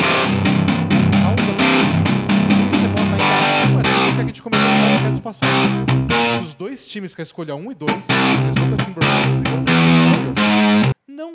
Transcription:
0.01 distorted electric guitar C2 G2 C3
0.24 distorted electric guitar C2 G2
0.46 distorted electric guitar C2 G2
0.68 distorted electric guitar C2 G2
0.91 distorted electric guitar C2 G2
1.13 distorted electric guitar C2 G2
1.38 distorted electric guitar C2 G2
1.59 distorted electric guitar C2 G2 C3
1.82 distorted electric guitar C2 G2
2.05 distorted electric guitar C2 G2
2.29 distorted electric guitar C2 G2
2.50 distorted electric guitar C2 G2
2.73 distorted electric guitar C2 G2
2.97 distorted electric guitar C2 G2
3.19 distorted electric guitar G2 D3 G3
3.40 distorted electric guitar G2 D3 G3
3.64 distorted electric guitar C2
3.84 distorted electric guitar C2
4.08 distorted electric guitar C2
4.53 distorted electric guitar C#2
4.97 distorted electric guitar C2
5.43 distorted electric guitar C2
5.65 distorted electric guitar C2
5.89 distorted electric guitar C2
6.10 distorted electric guitar A#2
7.89 muted distorted electric guitar stroke
8.10 distorted electric guitar C2
8.34 distorted electric guitar C2
8.56 distorted electric guitar C2
8.79 muted distorted electric guitar stroke
9.02 distorted electric guitar C#2
9.23 distorted electric guitar C2
9.46 distorted electric guitar C2
9.67 distorted electric guitar E2
10.13 distorted electric guitar C2
10.37 distorted electric guitar G#2
10.83 distorted electric guitar C2

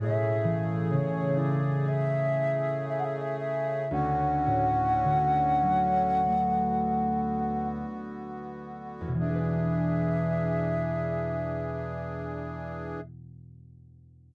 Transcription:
Already playing: harp A3 D4 F#4
0.00 harp A2, accordion C#3 A3 G#4, flute E5
0.44 harp E3
0.90 harp C#3, flute C#5
1.37 harp E4, flute D5
1.85 harp G#4, flute E5
2.89 flute E5
2.99 flute F#5
3.04 flute E5
3.17 flute D5
3.21 flute E5
3.39 flute E5
3.91 harp D2, accordion D3 C#4 F#4, flute F#5
4.46 harp A2
5.04 harp D3
5.63 harp F#3
6.25 harp A3, accordion B3
9.01 harp E2
9.07 harp B2
9.15 harp E3
9.19 accordion E3 D4 G#4, harp D4, flute E5
9.28 harp G#4
9.35 harp B4

